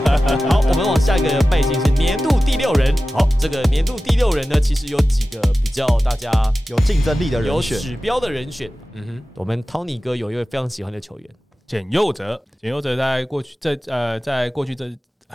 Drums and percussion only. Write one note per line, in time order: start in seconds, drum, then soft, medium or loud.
0.06 kick loud
0.06 closed hi-hat medium
0.17 closed hi-hat soft
0.28 closed hi-hat medium
0.40 closed hi-hat soft
0.51 kick loud
0.51 closed hi-hat medium
0.62 closed hi-hat soft
0.73 closed hi-hat medium
0.84 closed hi-hat soft
0.96 kick loud
0.96 closed hi-hat medium
1.07 closed hi-hat soft
1.18 closed hi-hat medium
1.29 closed hi-hat medium
1.40 kick loud
1.40 closed hi-hat medium
1.52 closed hi-hat soft
1.63 closed hi-hat medium
1.74 closed hi-hat soft
1.85 kick loud
1.85 closed hi-hat medium
1.96 closed hi-hat medium
2.08 closed hi-hat medium
2.19 closed hi-hat soft
2.30 kick loud
2.30 closed hi-hat medium
2.41 closed hi-hat soft
2.52 closed hi-hat medium
2.64 closed hi-hat soft
2.75 kick loud
2.75 closed hi-hat medium
2.86 closed hi-hat soft
2.97 closed hi-hat medium
3.08 closed hi-hat medium
3.20 kick loud
3.20 closed hi-hat medium
3.31 closed hi-hat soft
3.42 closed hi-hat medium
3.53 closed hi-hat medium
3.64 kick loud
3.64 closed hi-hat medium
3.76 closed hi-hat soft
3.87 closed hi-hat medium
3.98 closed hi-hat soft
4.09 kick loud
4.09 closed hi-hat medium
4.20 closed hi-hat medium
4.32 closed hi-hat medium
4.43 closed hi-hat soft
4.54 kick loud
4.54 closed hi-hat medium
4.65 closed hi-hat soft
4.76 closed hi-hat medium
4.88 closed hi-hat medium
4.99 kick loud
4.99 closed hi-hat medium
5.10 closed hi-hat medium
5.21 closed hi-hat medium
5.32 closed hi-hat medium
5.43 kick loud
5.43 closed hi-hat medium
5.55 closed hi-hat soft
5.66 closed hi-hat medium
5.77 closed hi-hat medium
5.88 kick loud
5.88 closed hi-hat medium
5.99 closed hi-hat medium
6.11 closed hi-hat medium
6.22 closed hi-hat medium
6.33 kick loud
6.33 closed hi-hat medium
6.44 closed hi-hat medium
6.55 closed hi-hat medium
6.67 closed hi-hat medium
6.78 kick loud
6.78 crash medium